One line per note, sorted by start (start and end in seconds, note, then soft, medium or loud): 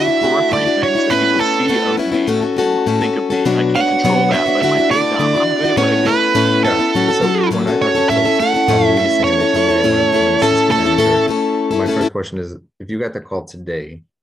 0.00 0.52 E5 medium
0.07 0.22 D4 soft
0.07 0.23 E4 soft
0.07 0.23 F#4 soft
0.21 0.50 A3 medium
0.21 0.51 D4 medium
0.21 0.51 E4 medium
0.21 0.51 F#4 medium
0.51 0.67 D3 medium
0.51 0.67 A3 medium
0.51 0.67 D4 medium
0.51 0.64 E4 medium
0.51 0.65 F#4 medium
0.51 0.83 D5 medium
0.65 0.96 D4 soft
0.65 0.94 E4 soft
0.65 0.95 F#4 soft
0.83 1.13 C#5 medium
0.95 1.10 D4 soft
0.95 1.10 E4 soft
0.95 1.10 F#4 soft
1.10 1.40 A2 medium
1.10 1.38 A3 medium
1.10 1.39 B3 medium
1.10 1.38 C#4 medium
1.10 1.40 E4 medium
1.10 1.38 B4 loud
1.39 1.68 A3 medium
1.39 1.68 B3 medium
1.39 1.68 C#4 medium
1.39 1.69 E4 medium
1.39 1.95 A4 medium
1.68 1.98 A2 medium
1.68 1.96 A3 medium
1.68 1.98 B3 medium
1.68 1.96 C#4 medium
1.68 1.98 E4 medium
1.97 2.13 A3 soft
1.97 2.12 B3 medium
1.97 2.13 C#4 medium
1.97 2.10 E4 medium
2.12 2.28 B3 medium
2.12 2.27 C#4 soft
2.12 2.27 E4 medium
2.27 2.42 A2 medium
2.27 2.43 A3 medium
2.27 2.42 C#4 medium
2.27 2.41 F#4 loud
2.27 2.40 A4 loud
2.41 2.57 C#4 soft
2.41 2.57 F#4 medium
2.41 2.57 A4 medium
2.56 2.86 A3 medium
2.56 2.86 C#4 medium
2.56 2.87 F#4 medium
2.56 2.87 A4 medium
2.86 3.01 A2 medium
2.86 3.01 A3 medium
2.86 3.02 C#4 medium
2.86 3.01 F#4 medium
2.86 3.00 A4 medium
3.01 3.31 C#4 soft
3.01 3.30 F#4 soft
3.01 3.29 A4 soft
3.30 3.46 C#4 soft
3.30 3.45 F#4 soft
3.30 3.45 A4 medium
3.45 3.74 B2 medium
3.45 3.74 F#3 medium
3.45 3.73 B3 medium
3.45 3.74 D4 medium
3.45 3.75 F#4 medium
3.45 3.75 C#5 medium
3.75 4.03 B3 medium
3.75 4.03 D4 medium
3.75 4.04 F#4 medium
3.75 4.04 C#5 medium
3.75 4.35 F#5 medium
4.04 4.33 B2 medium
4.04 4.33 F#3 medium
4.04 4.32 B3 medium
4.04 4.32 D4 medium
4.04 4.33 F#4 medium
4.04 4.34 C#5 medium
4.31 4.47 B3 medium
4.31 4.47 D4 medium
4.31 4.46 F#4 medium
4.31 4.45 C#5 medium
4.31 4.60 E5 medium
4.46 4.62 B3 soft
4.46 4.62 D4 soft
4.46 4.62 F#4 soft
4.46 4.61 C#5 soft
4.61 4.77 D3 medium
4.61 4.77 A3 medium
4.61 4.77 D4 medium
4.61 4.76 E4 medium
4.61 4.77 F#4 medium
4.61 4.91 E5 loud
4.77 4.91 D4 soft
4.77 4.91 E4 soft
4.77 4.91 F#4 medium
4.91 5.19 A3 medium
4.91 5.19 D4 medium
4.91 5.20 E4 medium
4.91 5.19 F#4 medium
4.91 5.77 D5 medium
5.19 5.34 D3 medium
5.19 5.34 A3 medium
5.19 5.35 D4 medium
5.19 5.33 E4 medium
5.19 5.34 F#4 medium
5.34 5.64 D4 soft
5.34 5.62 E4 soft
5.34 5.63 F#4 soft
5.63 5.77 D4 soft
5.63 5.77 E4 medium
5.63 5.77 F#4 soft
5.77 6.06 A2 medium
5.77 6.04 A3 medium
5.77 6.06 B3 medium
5.77 6.05 C#4 medium
5.77 6.07 E4 medium
5.77 6.08 C#5 loud
6.05 6.34 A3 medium
6.05 6.35 B3 medium
6.05 6.34 C#4 medium
6.05 6.35 E4 medium
6.05 6.64 B4 medium
6.35 6.64 A2 medium
6.35 6.63 A3 loud
6.35 6.65 B3 medium
6.35 6.64 C#4 medium
6.35 6.65 E4 loud
6.64 6.79 A3 medium
6.64 6.79 B3 medium
6.64 6.79 C#4 medium
6.64 6.78 E4 medium
6.64 7.48 A4 medium
6.79 6.94 B3 soft
6.79 6.95 C#4 soft
6.79 6.94 E4 medium
6.95 7.09 A2 medium
6.95 7.09 F#3 medium
6.95 7.09 C#4 medium
6.95 7.09 F#4 medium
6.95 7.07 A4 medium
7.08 7.21 C#4 soft
7.08 7.22 F#4 soft
7.08 7.23 A4 medium
7.22 7.50 F#3 medium
7.22 7.51 C#4 medium
7.22 7.51 F#4 medium
7.22 7.51 A4 medium
7.51 7.66 A2 medium
7.51 7.66 F#3 medium
7.51 7.66 C#4 medium
7.51 7.67 F#4 medium
7.51 7.66 A4 medium
7.67 7.97 C#4 soft
7.67 7.95 F#4 soft
7.67 7.94 A4 soft
7.82 8.08 C#5 medium
7.95 8.10 C#4 soft
7.95 8.11 F#4 medium
7.95 8.10 A4 medium
8.09 8.24 A2 medium
8.09 8.25 A3 medium
8.09 8.25 C#4 medium
8.09 8.25 E4 medium
8.09 8.24 A4 medium
8.09 8.37 E5 loud
8.25 8.39 C#4 soft
8.25 8.40 E4 soft
8.25 8.39 A4 medium
8.39 8.54 A3 medium
8.39 8.54 C#4 medium
8.39 8.54 E4 medium
8.39 8.53 A4 medium
8.39 8.85 F#5 loud
8.54 8.68 C#4 soft
8.54 8.68 E4 soft
8.54 8.68 A4 soft
8.68 8.97 A2 medium
8.68 8.95 A3 loud
8.68 8.96 C#4 medium
8.68 8.97 E4 medium
8.68 8.98 A4 medium
8.85 8.97 E5 loud
8.96 9.40 A3 medium
8.96 9.40 C#4 medium
8.96 9.40 E4 medium
8.96 9.39 A4 medium
8.96 9.23 E5 medium
9.24 10.44 C#5 medium
9.40 9.53 C#4 soft
9.40 9.54 E4 soft
9.40 9.55 A4 medium
9.54 9.69 A3 medium
9.54 9.69 C#4 medium
9.54 9.69 E4 medium
9.54 9.67 A4 medium
9.69 9.83 C#4 soft
9.69 9.84 E4 soft
9.69 9.83 A4 medium
9.84 10.13 A2 medium
9.84 10.11 A3 medium
9.84 10.13 C#4 medium
9.84 10.13 E4 medium
9.84 10.13 A4 medium
10.13 10.41 A3 medium
10.13 10.41 C#4 medium
10.13 10.42 E4 medium
10.13 10.42 A4 medium
10.42 10.71 A2 medium
10.42 10.69 A3 medium
10.42 10.70 C#4 medium
10.42 10.71 E4 medium
10.42 10.70 A4 medium
10.42 10.71 A4 medium
10.70 10.85 A3 medium
10.70 10.85 C#4 medium
10.70 10.85 E4 medium
10.70 11.25 A4 medium
10.70 10.83 A4 medium
10.84 10.98 C#4 soft
10.84 10.98 E4 soft
10.84 10.99 A4 medium
10.98 11.28 A2 medium
10.98 11.27 A3 medium
10.98 11.28 C#4 medium
10.98 11.28 E4 loud
10.98 11.29 A4 loud
11.28 11.72 A3 medium
11.28 11.72 C#4 medium
11.28 11.71 E4 medium
11.28 11.70 A4 medium
11.71 11.86 C#4 medium
11.71 11.87 E4 medium
11.71 11.86 A4 medium
11.86 12.01 A3 medium
11.86 12.01 C#4 medium
11.86 12.01 E4 medium
11.86 12.00 A4 medium
12.01 12.09 C#4 medium
12.01 12.09 E4 medium
12.01 12.09 A4 medium